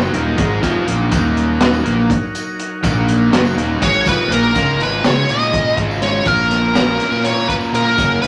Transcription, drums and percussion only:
0.02 tambourine
0.14 closed hi-hat
0.38 kick, closed hi-hat
0.51 tambourine
0.63 kick, snare, closed hi-hat, tambourine
0.88 closed hi-hat
1.12 kick, closed hi-hat, tambourine
1.25 tambourine
1.37 closed hi-hat
1.61 snare, closed hi-hat
1.73 tambourine
1.86 closed hi-hat
2.10 kick, closed hi-hat
2.23 tambourine
2.35 closed hi-hat, tambourine
2.59 closed hi-hat
2.83 kick, closed hi-hat, tambourine
2.97 tambourine
3.08 closed hi-hat, tambourine
3.33 snare, closed hi-hat
3.45 tambourine
3.58 closed hi-hat
3.69 tambourine
3.82 kick, closed hi-hat
4.06 kick, closed hi-hat, tambourine
4.32 closed hi-hat
4.55 kick, closed hi-hat, tambourine
4.80 closed hi-hat, tambourine
5.04 snare, closed hi-hat, tambourine
5.29 closed hi-hat
5.42 tambourine
5.53 kick, closed hi-hat
5.67 tambourine
5.77 kick, closed hi-hat
5.91 tambourine
6.02 snare, closed hi-hat, tambourine
6.16 tambourine
6.25 kick, closed hi-hat, tambourine
6.51 snare, closed hi-hat, tambourine
6.75 snare, closed hi-hat, tambourine
7.00 snare, closed hi-hat
7.12 tambourine
7.24 snare, closed hi-hat
7.36 tambourine
7.49 kick, closed hi-hat
7.61 tambourine
7.73 closed hi-hat, tambourine
7.86 tambourine
7.98 kick, closed hi-hat, tambourine
8.23 closed hi-hat

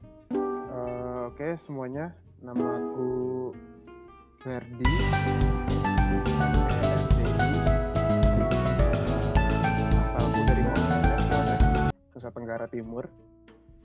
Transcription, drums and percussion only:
4.84 kick, crash
4.99 cross-stick
5.12 closed hi-hat, high conga
5.27 closed hi-hat
5.41 kick, closed hi-hat
5.68 closed hi-hat, low conga
5.84 closed hi-hat
5.96 kick, closed hi-hat, high conga
6.11 high conga
6.26 cross-stick, closed hi-hat
6.39 closed hi-hat, high conga
6.54 kick, closed hi-hat
6.69 cross-stick
6.81 closed hi-hat, low conga
6.95 closed hi-hat, high conga
7.11 kick, closed hi-hat
7.25 cross-stick
7.38 closed hi-hat, high conga
7.53 closed hi-hat
7.67 kick, closed hi-hat
7.95 closed hi-hat
8.09 closed hi-hat
8.22 kick, closed hi-hat, high conga
8.37 high conga
8.51 cross-stick, closed hi-hat
8.65 closed hi-hat, high conga
8.79 kick, closed hi-hat
8.93 cross-stick
9.07 closed hi-hat, low conga
9.21 closed hi-hat, high conga
9.35 kick, closed hi-hat
9.50 cross-stick
9.62 closed hi-hat, high conga
9.78 closed hi-hat
9.91 kick, closed hi-hat
10.18 closed hi-hat, low conga
10.34 closed hi-hat
10.48 kick, closed hi-hat, high conga
10.63 high conga
10.76 cross-stick, closed hi-hat
10.89 closed hi-hat, high conga
11.04 kick, closed hi-hat
11.18 cross-stick
11.32 closed hi-hat, low conga
11.46 closed hi-hat, high conga
11.60 kick, closed hi-hat
11.75 cross-stick

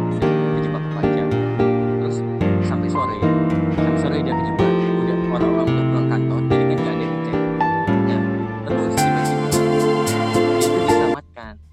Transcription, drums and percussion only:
8.98 shaker
9.25 shaker
9.52 shaker
9.80 shaker
10.07 shaker
10.34 shaker
10.61 shaker
10.89 shaker

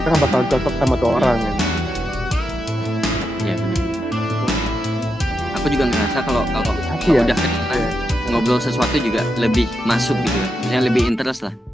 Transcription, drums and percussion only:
0.15 snare, closed hi-hat
0.33 closed hi-hat
0.51 closed hi-hat
0.69 closed hi-hat
0.87 kick, closed hi-hat
1.05 closed hi-hat
1.23 closed hi-hat
1.41 closed hi-hat
1.59 snare, closed hi-hat
1.77 closed hi-hat
1.95 closed hi-hat
2.13 closed hi-hat
2.31 kick, closed hi-hat
2.49 closed hi-hat
2.67 closed hi-hat
2.85 closed hi-hat
3.03 snare, closed hi-hat
3.21 closed hi-hat
3.40 closed hi-hat
3.58 closed hi-hat
3.76 kick, closed hi-hat
3.94 closed hi-hat
4.12 closed hi-hat
4.30 closed hi-hat
4.48 snare, closed hi-hat
4.66 closed hi-hat
4.84 closed hi-hat
5.02 closed hi-hat
5.20 kick, closed hi-hat
5.39 closed hi-hat
5.57 open hi-hat
5.75 closed hi-hat
5.93 snare, closed hi-hat
6.11 closed hi-hat
6.29 open hi-hat
6.47 closed hi-hat
6.65 kick, closed hi-hat
6.83 closed hi-hat
7.01 open hi-hat
7.19 closed hi-hat
7.37 snare, closed hi-hat
7.55 closed hi-hat
7.73 open hi-hat
7.91 closed hi-hat
8.09 kick, closed hi-hat
8.27 closed hi-hat
8.46 open hi-hat
8.64 closed hi-hat
8.82 snare, closed hi-hat
9.00 closed hi-hat
9.18 open hi-hat
9.36 closed hi-hat
9.54 kick, closed hi-hat
9.72 closed hi-hat
9.91 open hi-hat
10.09 closed hi-hat
10.27 snare, closed hi-hat
10.45 closed hi-hat
10.63 open hi-hat
10.81 closed hi-hat
10.99 kick, closed hi-hat

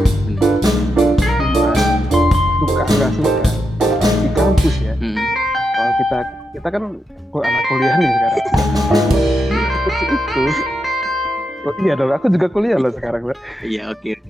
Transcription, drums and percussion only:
0.05 kick, closed hi-hat
0.42 closed hi-hat
0.62 snare, closed hi-hat
0.98 closed hi-hat
1.18 kick, snare, closed hi-hat
1.54 closed hi-hat
1.75 snare, closed hi-hat
2.11 closed hi-hat
2.31 kick, closed hi-hat
2.68 closed hi-hat
2.87 snare, closed hi-hat
3.24 closed hi-hat
3.44 kick, closed hi-hat
3.80 snare, closed hi-hat
4.01 snare, closed hi-hat
4.37 closed hi-hat
4.58 kick, closed hi-hat, crash
8.54 kick, snare
8.75 snare
8.94 snare
9.10 kick, crash

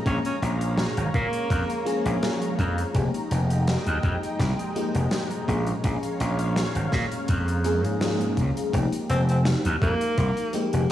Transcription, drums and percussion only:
0.06 kick, closed hi-hat
0.25 closed hi-hat
0.43 closed hi-hat
0.61 closed hi-hat
0.78 snare, closed hi-hat
0.97 closed hi-hat
1.14 kick, closed hi-hat
1.33 closed hi-hat
1.50 kick, closed hi-hat
1.70 closed hi-hat
1.87 closed hi-hat
2.06 closed hi-hat
2.23 snare, closed hi-hat
2.42 closed hi-hat
2.59 kick, closed hi-hat
2.78 closed hi-hat
2.95 kick, closed hi-hat
3.14 closed hi-hat
3.31 closed hi-hat
3.50 closed hi-hat
3.68 snare, closed hi-hat
3.86 closed hi-hat
4.03 kick, closed hi-hat
4.23 closed hi-hat
4.39 kick, snare, closed hi-hat
4.59 closed hi-hat
4.76 closed hi-hat
4.95 closed hi-hat
5.11 snare, closed hi-hat
5.31 closed hi-hat
5.48 kick, closed hi-hat
5.67 closed hi-hat
5.84 kick, closed hi-hat
6.03 closed hi-hat
6.20 closed hi-hat
6.39 closed hi-hat
6.56 snare, closed hi-hat
6.75 closed hi-hat
6.92 kick, snare, closed hi-hat
7.12 closed hi-hat
7.28 kick, closed hi-hat
7.48 closed hi-hat
7.64 closed hi-hat
7.84 closed hi-hat
8.01 snare, closed hi-hat
8.21 closed hi-hat
8.37 kick, closed hi-hat
8.57 closed hi-hat
8.73 kick, closed hi-hat
8.93 closed hi-hat
9.10 closed hi-hat
9.29 closed hi-hat
9.45 snare, closed hi-hat
9.65 closed hi-hat
9.82 kick, closed hi-hat
10.01 closed hi-hat
10.18 kick, closed hi-hat
10.37 closed hi-hat
10.53 closed hi-hat
10.73 closed hi-hat

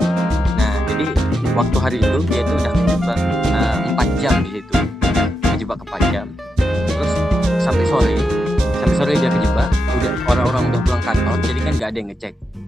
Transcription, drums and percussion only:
0.00 snare, closed hi-hat, high conga, shekere
0.17 snare, closed hi-hat, shekere
0.30 snare, closed hi-hat, shekere
0.45 kick, snare, shekere
0.58 kick, open hi-hat, high conga, low conga, shekere
0.73 closed hi-hat, shekere
0.87 closed hi-hat, shekere
1.05 shekere
1.16 kick, snare, closed hi-hat, shekere
1.32 snare, high conga, shekere
1.45 closed hi-hat, shekere
1.61 high conga, shekere
1.73 kick, closed hi-hat, low conga, shekere
1.90 closed hi-hat, shekere
2.02 kick, closed hi-hat, low conga, shekere
2.19 snare, shekere
2.31 snare, closed hi-hat, high conga, shekere
2.46 closed hi-hat, high conga, shekere
2.59 closed hi-hat, shekere
2.75 kick, snare, shekere
2.87 kick, open hi-hat, high conga, low conga, shekere
3.03 closed hi-hat, shekere
3.17 closed hi-hat, shekere
3.32 shekere
3.44 kick, snare, closed hi-hat, shekere
3.59 snare, high conga, shekere
3.72 closed hi-hat, shekere
3.88 high conga, shekere
4.00 kick, open hi-hat, low conga, shekere
4.16 snare, shekere
4.29 kick, snare, high conga, shekere
4.73 kick, snare, high conga, shekere
5.03 kick, snare, high conga, shekere
5.15 kick, snare, high conga, shekere
5.44 kick, snare, high conga, shekere
6.00 kick, snare, high conga, shekere
6.57 kick, crash, shekere
6.74 shekere
6.88 snare, ride bell, shekere
7.03 snare, ride bell, shekere
7.15 ride bell, shekere
7.31 kick, shekere
7.43 kick, open hi-hat, shekere
7.59 ride bell, shekere
7.71 ride bell, shekere
7.88 shekere
8.00 kick, snare, ride bell, shekere
8.16 snare, ride bell, shekere
8.30 ride bell, shekere
8.46 shekere
8.58 kick, open hi-hat, shekere
8.74 ride bell, shekere
8.87 kick, ride bell, shekere
9.03 shekere
9.15 snare, ride bell, shekere
9.31 ride bell, shekere
9.44 ride bell, shekere
9.59 kick, snare, shekere
9.72 kick, open hi-hat, shekere
9.88 snare, ride bell, shekere
10.00 ride bell, shekere
10.16 shekere
10.28 kick, snare, ride bell, shekere
10.45 snare, shekere
10.57 ride bell, shekere
10.74 shekere
10.86 kick, ride bell, shekere
11.02 snare, ride bell, shekere
11.14 kick, ride bell, shekere
11.31 shekere
11.43 snare, ride bell, shekere
11.58 snare, ride bell, shekere
11.72 ride bell, shekere

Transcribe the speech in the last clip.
Nah jadi hmm. waktu hari itu dia tuh udah kejebak eh, empat uh, jam di situ. Udah kejebak ke jam. Terus sampai sore sampai sore dia kejebak udah orang-orang udah pulang kantor jadi kan nggak ada yang ngecek.